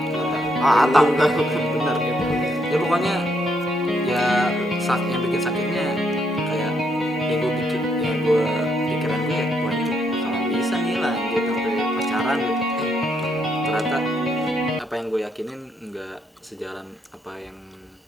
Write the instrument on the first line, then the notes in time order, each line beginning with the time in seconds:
clean electric guitar
Already playing: D#3 C#4 F#4
0.14 F#4
0.35 C#4
0.56 B3
0.76 C#4
0.97 B3
1.18 C#4
1.38 D#3
1.59 C#4
1.80 F#4
2.01 C#4
2.21 B3
2.43 C#4
2.63 B3
2.84 C#4
3.05 F3
3.26 C#4
3.46 F4
3.67 C#4
3.88 G#3
4.08 B3
4.19 C#4
4.29 G#3
4.50 C#4
4.71 F3
4.92 C#4
5.13 F4
5.33 C#4
5.55 G#3
5.75 C#4
5.97 G#3
6.17 C#4
6.38 D#3
6.59 B3
6.79 D#4
7.00 B3
7.21 D#3
7.42 B3
7.62 D#3
7.84 B3
8.04 D#3
8.25 B3
8.46 D#4
8.66 B3
8.87 D#3
9.09 B3
9.30 D#3
9.51 B3
9.71 A#3
9.91 C#4
10.13 F#4
10.33 C#4
10.54 A#3
10.74 F#4
10.95 C#4
11.16 A#3
11.36 A#3
11.57 C#4
11.79 F#4
11.99 C#4
12.20 A#3
12.40 F#4
12.61 C#4
12.82 A#3
13.03 D#3
13.23 C#4
13.44 F#4
13.64 C#4
13.85 B3
14.06 F#4
14.26 C#4
14.47 B3
14.68 D#3